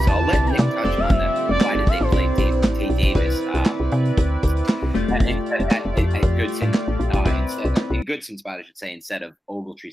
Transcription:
0.00 2.10 D3 medium
0.00 0.80 C4 medium
0.00 0.83 C4 medium
0.00 0.81 E4 medium
0.00 0.83 E4 medium
0.00 0.81 G4 medium
0.00 0.81 B4 medium
0.00 0.83 B4 medium
0.00 0.81 D5 medium
0.07 0.27 E2 loud
0.07 0.49 A5 loud
0.07 kick loud
0.07 closed hi-hat loud
0.33 0.53 C2 loud
0.33 kick loud
0.33 closed hi-hat medium
0.47 0.59 G5 medium
0.47 closed hi-hat medium
0.58 0.69 C3 loud
0.58 1.01 D5 loud
0.58 snare loud
0.58 clap medium
0.58 closed hi-hat loud
0.84 0.95 F1 loud
0.84 2.11 G3 medium
0.84 2.11 A3 medium
0.84 2.10 C4 medium
0.84 2.10 F4 medium
0.84 2.11 F4 medium
0.84 2.10 G4 medium
0.84 2.10 A4 medium
0.84 2.10 D5 medium
0.84 open hi-hat medium
0.98 1.07 E1 medium
0.98 1.13 F5 loud
1.10 1.30 F1 loud
1.10 1.50 E5 loud
1.10 kick loud
1.10 closed hi-hat medium
1.36 closed hi-hat medium
1.49 1.58 F1 loud
1.49 1.90 D5 loud
1.60 snare loud
1.60 clap medium
1.60 closed hi-hat loud
1.75 1.84 G1 medium
1.87 2.03 F5 loud
1.87 kick loud
1.87 open hi-hat medium
2.01 2.10 A1 loud
2.01 2.64 C5 medium
2.12 2.32 C2 loud
2.12 3.14 C3 medium
2.12 3.14 E3 medium
2.12 3.13 C4 medium
2.12 3.14 C4 medium
2.12 2.19 D4 soft
2.12 3.14 D4 medium
2.12 3.13 G4 medium
2.12 3.13 C5 medium
2.12 3.14 D5 medium
2.12 kick loud
2.12 closed hi-hat medium
2.19 3.14 E4 medium
2.38 2.65 B1 loud
2.38 kick loud
2.38 closed hi-hat medium
2.52 closed hi-hat medium
2.63 2.83 A1 loud
2.63 snare loud
2.63 clap medium
2.63 closed hi-hat loud
2.90 3.09 B1 medium
2.90 open hi-hat medium
3.03 kick loud
3.14 3.35 C2 loud
3.14 4.91 C4 medium
3.14 4.91 E4 medium
3.14 4.91 B4 medium
3.14 4.92 D5 medium
3.14 kick loud
3.14 closed hi-hat loud
3.28 closed hi-hat soft
3.41 closed hi-hat medium
3.54 3.63 C2 medium
3.54 closed hi-hat medium
3.65 snare loud
3.65 clap medium
3.80 3.89 C2 medium
3.92 4.12 C3 loud
3.92 closed hi-hat medium
4.05 closed hi-hat soft
4.17 4.37 D2 loud
4.17 kick loud
4.17 closed hi-hat medium
4.43 4.63 D2 medium
4.43 kick medium
4.43 closed hi-hat medium
4.57 closed hi-hat medium
4.68 snare loud
4.68 clap medium
4.83 4.92 C2 medium
4.94 5.05 F1 loud
4.94 7.21 A3 medium
4.94 7.21 F4 medium
4.94 7.22 G4 medium
4.94 7.22 D5 medium
4.94 closed hi-hat medium
5.08 5.17 E1 medium
5.08 closed hi-hat medium
5.20 5.40 F1 loud
5.20 kick loud
5.20 closed hi-hat medium
5.46 closed hi-hat medium
5.60 5.69 F1 loud
5.60 closed hi-hat medium
5.71 snare loud
5.71 clap medium
5.85 5.94 F1 medium
5.97 6.17 F2 loud
5.97 kick medium
5.97 closed hi-hat medium
6.11 closed hi-hat soft
6.23 6.42 F2 loud
6.23 kick loud
6.23 closed hi-hat medium
6.48 closed hi-hat medium
6.62 6.71 A2 medium
6.62 closed hi-hat medium
6.74 snare medium
6.74 clap medium
6.88 6.97 A1 medium
6.99 7.10 A#1 medium
6.99 closed hi-hat medium
7.13 7.23 B1 medium
7.13 kick medium
7.13 closed hi-hat soft
7.25 7.45 C2 loud
7.25 8.02 C4 medium
7.25 8.02 E4 medium
7.25 8.02 B4 medium
7.25 8.02 D5 medium
7.25 kick loud
7.25 closed hi-hat medium
7.51 closed hi-hat medium
7.65 7.74 C2 loud
7.65 closed hi-hat medium
7.76 snare loud
7.76 clap medium
7.90 8.00 C2 medium

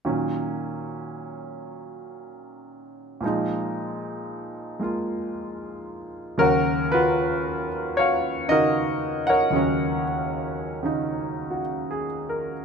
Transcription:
0.05 3.19 A#2 soft
0.05 3.22 D#3 soft
0.05 3.22 F#3 soft
0.05 3.23 C#4 medium
3.21 6.38 A#2 soft
3.21 6.38 F3 soft
3.21 4.78 G#3 soft
3.26 6.40 D#4 medium
4.79 6.38 G#3 soft
4.79 6.38 A#3 soft
4.79 6.40 F4 soft
6.38 9.49 D#2 medium
6.38 8.47 C#3 medium
6.38 9.53 F#3 soft
6.38 9.54 C#4 medium
6.38 6.92 F#4 medium
6.38 6.94 A#4 loud
6.92 8.46 F4 medium
6.92 7.98 F#4 medium
6.92 7.67 B4 medium
7.97 8.50 F#4 medium
7.97 8.46 C#5 medium
7.97 9.51 F5 medium
8.49 9.51 C#3 soft
8.49 9.54 D#3 soft
8.49 9.55 D#4 soft
8.49 10.04 F#4 medium
8.49 9.28 A#4 medium
8.49 9.24 D#5 medium
9.27 11.61 A#4 medium
9.27 11.61 C#5 medium
9.27 11.60 F#5 medium
9.51 12.62 D#2 soft
9.51 10.81 C#3 soft
9.51 12.64 F#3 soft
9.56 12.64 C#4 medium
10.83 12.64 C#3 soft
10.83 12.64 D#3 soft
10.83 12.64 D#4 soft
11.51 12.06 F#4 soft
11.91 12.52 G#4 soft
12.29 12.64 A#4 medium

